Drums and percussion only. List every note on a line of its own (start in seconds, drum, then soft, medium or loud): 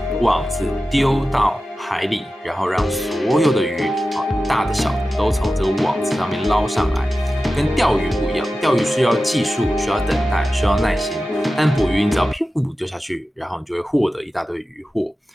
0.11 closed hi-hat medium
0.31 closed hi-hat soft
0.45 closed hi-hat medium
0.78 closed hi-hat medium
0.98 snare soft
1.11 closed hi-hat medium
2.78 kick loud
2.78 closed hi-hat medium
2.78 crash loud
3.11 closed hi-hat medium
3.30 closed hi-hat soft
3.44 snare loud
3.44 closed hi-hat medium
3.78 snare soft
3.78 closed hi-hat medium
3.97 closed hi-hat soft
4.11 closed hi-hat medium
4.31 kick medium
4.45 closed hi-hat medium
4.78 snare loud
4.78 closed hi-hat medium
5.11 closed hi-hat medium
5.30 kick medium
5.44 kick loud
5.44 closed hi-hat medium
5.64 closed hi-hat soft
5.78 snare loud
5.78 closed hi-hat medium
6.11 snare loud
6.11 closed hi-hat medium
6.31 snare soft
6.44 closed hi-hat medium
6.78 kick loud
6.78 closed hi-hat medium
7.11 closed hi-hat medium
7.44 snare loud
7.44 closed hi-hat medium
7.78 closed hi-hat medium
8.11 kick loud
8.11 closed hi-hat medium
8.44 closed hi-hat medium
8.64 closed hi-hat soft
8.78 snare loud
8.78 closed hi-hat medium
9.11 snare soft
9.11 closed hi-hat medium
9.31 closed hi-hat soft
9.44 closed hi-hat medium
9.64 kick medium
9.78 closed hi-hat medium
10.11 snare loud
10.11 closed hi-hat medium
10.45 closed hi-hat medium
10.64 kick loud
10.78 kick loud
10.78 closed hi-hat medium
10.97 closed hi-hat soft
11.11 closed hi-hat medium
11.44 snare loud
11.44 closed hi-hat medium
11.64 snare soft
11.78 closed hi-hat medium
12.11 snare loud
12.11 closed hi-hat medium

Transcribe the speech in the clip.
网子丢到海里，然后让所有的鱼，啊，大的小的，都从这个网子上面捞上来。跟钓鱼不一样，钓鱼需要技术，需要等待，需要耐心。但捕鱼，你只要噗丢下去，然后你就会获得一大堆鱼货。